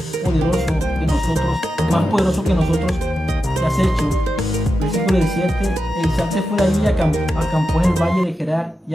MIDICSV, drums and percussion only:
0, 0, Header, 1, 2, 480
1, 0, Start_track
1, 0, Tempo, 550459
1, 224, Time_signature, 4, 2, 24, 8
1, 7181, End_track
2, 0, Start_track
2, 0, Title_t, "Drums"
2, 117, Note_on_c, 9, 82, 82
2, 204, Note_off_c, 9, 82, 0
2, 223, Note_on_c, 9, 36, 116
2, 223, Note_on_c, 9, 82, 63
2, 228, Note_on_c, 9, 64, 85
2, 310, Note_off_c, 9, 82, 0
2, 311, Note_off_c, 9, 36, 0
2, 315, Note_off_c, 9, 64, 0
2, 461, Note_on_c, 9, 82, 60
2, 467, Note_on_c, 9, 63, 51
2, 548, Note_off_c, 9, 82, 0
2, 554, Note_off_c, 9, 63, 0
2, 592, Note_on_c, 9, 82, 75
2, 594, Note_on_c, 9, 26, 112
2, 594, Note_on_c, 9, 36, 97
2, 595, Note_on_c, 9, 37, 126
2, 599, Note_on_c, 9, 63, 72
2, 679, Note_off_c, 9, 82, 0
2, 682, Note_off_c, 9, 26, 0
2, 682, Note_off_c, 9, 36, 0
2, 682, Note_off_c, 9, 37, 0
2, 686, Note_off_c, 9, 63, 0
2, 707, Note_on_c, 9, 82, 77
2, 794, Note_off_c, 9, 82, 0
2, 836, Note_on_c, 9, 63, 78
2, 923, Note_off_c, 9, 63, 0
2, 939, Note_on_c, 9, 64, 73
2, 944, Note_on_c, 9, 36, 88
2, 949, Note_on_c, 9, 46, 75
2, 949, Note_on_c, 9, 82, 55
2, 1026, Note_off_c, 9, 64, 0
2, 1031, Note_off_c, 9, 36, 0
2, 1036, Note_off_c, 9, 46, 0
2, 1036, Note_off_c, 9, 82, 0
2, 1074, Note_on_c, 9, 82, 74
2, 1162, Note_off_c, 9, 82, 0
2, 1185, Note_on_c, 9, 82, 83
2, 1272, Note_off_c, 9, 82, 0
2, 1423, Note_on_c, 9, 26, 80
2, 1423, Note_on_c, 9, 37, 96
2, 1423, Note_on_c, 9, 82, 57
2, 1510, Note_off_c, 9, 26, 0
2, 1510, Note_off_c, 9, 37, 0
2, 1511, Note_off_c, 9, 82, 0
2, 1555, Note_on_c, 9, 26, 75
2, 1555, Note_on_c, 9, 37, 95
2, 1559, Note_on_c, 9, 82, 74
2, 1561, Note_on_c, 9, 63, 81
2, 1642, Note_off_c, 9, 26, 0
2, 1642, Note_off_c, 9, 37, 0
2, 1646, Note_off_c, 9, 82, 0
2, 1648, Note_off_c, 9, 63, 0
2, 1664, Note_on_c, 9, 82, 75
2, 1666, Note_on_c, 9, 63, 74
2, 1751, Note_off_c, 9, 82, 0
2, 1753, Note_off_c, 9, 63, 0
2, 1902, Note_on_c, 9, 63, 74
2, 1902, Note_on_c, 9, 64, 75
2, 1903, Note_on_c, 9, 26, 77
2, 1904, Note_on_c, 9, 37, 95
2, 1908, Note_on_c, 9, 46, 80
2, 1908, Note_on_c, 9, 82, 59
2, 1989, Note_off_c, 9, 63, 0
2, 1989, Note_off_c, 9, 64, 0
2, 1991, Note_off_c, 9, 26, 0
2, 1991, Note_off_c, 9, 37, 0
2, 1995, Note_off_c, 9, 46, 0
2, 1995, Note_off_c, 9, 82, 0
2, 2040, Note_on_c, 9, 82, 82
2, 2127, Note_off_c, 9, 82, 0
2, 2145, Note_on_c, 9, 36, 117
2, 2146, Note_on_c, 9, 82, 65
2, 2147, Note_on_c, 9, 64, 87
2, 2232, Note_off_c, 9, 36, 0
2, 2233, Note_off_c, 9, 82, 0
2, 2234, Note_off_c, 9, 64, 0
2, 2384, Note_on_c, 9, 82, 65
2, 2386, Note_on_c, 9, 63, 53
2, 2471, Note_off_c, 9, 82, 0
2, 2474, Note_off_c, 9, 63, 0
2, 2516, Note_on_c, 9, 36, 100
2, 2516, Note_on_c, 9, 82, 78
2, 2518, Note_on_c, 9, 26, 110
2, 2519, Note_on_c, 9, 37, 126
2, 2521, Note_on_c, 9, 63, 75
2, 2603, Note_off_c, 9, 36, 0
2, 2603, Note_off_c, 9, 82, 0
2, 2606, Note_off_c, 9, 26, 0
2, 2606, Note_off_c, 9, 37, 0
2, 2608, Note_off_c, 9, 63, 0
2, 2629, Note_on_c, 9, 82, 76
2, 2716, Note_off_c, 9, 82, 0
2, 2758, Note_on_c, 9, 63, 79
2, 2845, Note_off_c, 9, 63, 0
2, 2859, Note_on_c, 9, 64, 69
2, 2865, Note_on_c, 9, 36, 89
2, 2871, Note_on_c, 9, 82, 54
2, 2946, Note_off_c, 9, 64, 0
2, 2953, Note_off_c, 9, 36, 0
2, 2958, Note_off_c, 9, 82, 0
2, 2997, Note_on_c, 9, 82, 74
2, 3084, Note_off_c, 9, 82, 0
2, 3106, Note_on_c, 9, 82, 82
2, 3194, Note_off_c, 9, 82, 0
2, 3345, Note_on_c, 9, 82, 57
2, 3346, Note_on_c, 9, 36, 103
2, 3433, Note_off_c, 9, 36, 0
2, 3433, Note_off_c, 9, 82, 0
2, 3476, Note_on_c, 9, 26, 72
2, 3476, Note_on_c, 9, 37, 95
2, 3480, Note_on_c, 9, 82, 73
2, 3482, Note_on_c, 9, 63, 83
2, 3563, Note_off_c, 9, 26, 0
2, 3564, Note_off_c, 9, 37, 0
2, 3568, Note_off_c, 9, 82, 0
2, 3569, Note_off_c, 9, 63, 0
2, 3586, Note_on_c, 9, 82, 74
2, 3588, Note_on_c, 9, 36, 95
2, 3588, Note_on_c, 9, 63, 77
2, 3673, Note_off_c, 9, 82, 0
2, 3675, Note_off_c, 9, 36, 0
2, 3675, Note_off_c, 9, 63, 0
2, 3825, Note_on_c, 9, 26, 73
2, 3825, Note_on_c, 9, 63, 70
2, 3825, Note_on_c, 9, 64, 72
2, 3826, Note_on_c, 9, 37, 99
2, 3830, Note_on_c, 9, 46, 84
2, 3830, Note_on_c, 9, 82, 59
2, 3912, Note_off_c, 9, 26, 0
2, 3912, Note_off_c, 9, 63, 0
2, 3912, Note_off_c, 9, 64, 0
2, 3913, Note_off_c, 9, 37, 0
2, 3917, Note_off_c, 9, 46, 0
2, 3917, Note_off_c, 9, 82, 0
2, 3959, Note_on_c, 9, 82, 80
2, 4047, Note_off_c, 9, 82, 0
2, 4065, Note_on_c, 9, 36, 114
2, 4065, Note_on_c, 9, 82, 62
2, 4069, Note_on_c, 9, 64, 84
2, 4152, Note_off_c, 9, 36, 0
2, 4152, Note_off_c, 9, 82, 0
2, 4156, Note_off_c, 9, 64, 0
2, 4304, Note_on_c, 9, 82, 62
2, 4309, Note_on_c, 9, 63, 51
2, 4391, Note_off_c, 9, 82, 0
2, 4396, Note_off_c, 9, 63, 0
2, 4434, Note_on_c, 9, 82, 76
2, 4436, Note_on_c, 9, 36, 98
2, 4437, Note_on_c, 9, 26, 110
2, 4437, Note_on_c, 9, 37, 127
2, 4441, Note_on_c, 9, 63, 70
2, 4522, Note_off_c, 9, 82, 0
2, 4523, Note_off_c, 9, 36, 0
2, 4524, Note_off_c, 9, 26, 0
2, 4525, Note_off_c, 9, 37, 0
2, 4529, Note_off_c, 9, 63, 0
2, 4547, Note_on_c, 9, 82, 73
2, 4635, Note_off_c, 9, 82, 0
2, 4679, Note_on_c, 9, 63, 79
2, 4767, Note_off_c, 9, 63, 0
2, 4782, Note_on_c, 9, 64, 69
2, 4785, Note_on_c, 9, 36, 86
2, 4789, Note_on_c, 9, 82, 55
2, 4869, Note_off_c, 9, 64, 0
2, 4872, Note_off_c, 9, 36, 0
2, 4877, Note_off_c, 9, 82, 0
2, 4915, Note_on_c, 9, 82, 80
2, 5003, Note_off_c, 9, 82, 0
2, 5025, Note_on_c, 9, 82, 80
2, 5112, Note_off_c, 9, 82, 0
2, 5263, Note_on_c, 9, 26, 79
2, 5264, Note_on_c, 9, 37, 95
2, 5264, Note_on_c, 9, 82, 56
2, 5265, Note_on_c, 9, 36, 104
2, 5351, Note_off_c, 9, 26, 0
2, 5351, Note_off_c, 9, 37, 0
2, 5351, Note_off_c, 9, 82, 0
2, 5352, Note_off_c, 9, 36, 0
2, 5394, Note_on_c, 9, 26, 78
2, 5394, Note_on_c, 9, 37, 96
2, 5398, Note_on_c, 9, 82, 71
2, 5403, Note_on_c, 9, 63, 85
2, 5481, Note_off_c, 9, 26, 0
2, 5481, Note_off_c, 9, 37, 0
2, 5485, Note_off_c, 9, 82, 0
2, 5490, Note_off_c, 9, 63, 0
2, 5504, Note_on_c, 9, 82, 70
2, 5507, Note_on_c, 9, 63, 77
2, 5591, Note_off_c, 9, 82, 0
2, 5594, Note_off_c, 9, 63, 0
2, 5742, Note_on_c, 9, 26, 75
2, 5742, Note_on_c, 9, 37, 99
2, 5744, Note_on_c, 9, 63, 74
2, 5744, Note_on_c, 9, 64, 73
2, 5746, Note_on_c, 9, 46, 81
2, 5746, Note_on_c, 9, 82, 58
2, 5829, Note_off_c, 9, 26, 0
2, 5829, Note_off_c, 9, 37, 0
2, 5831, Note_off_c, 9, 63, 0
2, 5831, Note_off_c, 9, 64, 0
2, 5834, Note_off_c, 9, 46, 0
2, 5834, Note_off_c, 9, 82, 0
2, 5877, Note_on_c, 9, 82, 83
2, 5964, Note_off_c, 9, 82, 0
2, 5983, Note_on_c, 9, 82, 64
2, 5984, Note_on_c, 9, 36, 120
2, 5988, Note_on_c, 9, 64, 82
2, 6070, Note_off_c, 9, 82, 0
2, 6071, Note_off_c, 9, 36, 0
2, 6075, Note_off_c, 9, 64, 0
2, 6220, Note_on_c, 9, 82, 59
2, 6227, Note_on_c, 9, 63, 52
2, 6307, Note_off_c, 9, 82, 0
2, 6314, Note_off_c, 9, 63, 0
2, 6352, Note_on_c, 9, 82, 75
2, 6354, Note_on_c, 9, 36, 98
2, 6355, Note_on_c, 9, 26, 110
2, 6355, Note_on_c, 9, 37, 127
2, 6360, Note_on_c, 9, 63, 74
2, 6439, Note_off_c, 9, 82, 0
2, 6441, Note_off_c, 9, 36, 0
2, 6442, Note_off_c, 9, 26, 0
2, 6442, Note_off_c, 9, 37, 0
2, 6447, Note_off_c, 9, 63, 0
2, 6466, Note_on_c, 9, 82, 74
2, 6553, Note_off_c, 9, 82, 0
2, 6596, Note_on_c, 9, 63, 78
2, 6683, Note_off_c, 9, 63, 0
2, 6698, Note_on_c, 9, 64, 73
2, 6703, Note_on_c, 9, 36, 91
2, 6707, Note_on_c, 9, 82, 53
2, 6786, Note_off_c, 9, 64, 0
2, 6791, Note_off_c, 9, 36, 0
2, 6794, Note_off_c, 9, 82, 0
2, 6833, Note_on_c, 9, 82, 78
2, 6920, Note_off_c, 9, 82, 0
2, 6942, Note_on_c, 9, 82, 86
2, 7030, Note_off_c, 9, 82, 0
2, 7181, End_track
0, 0, End_of_file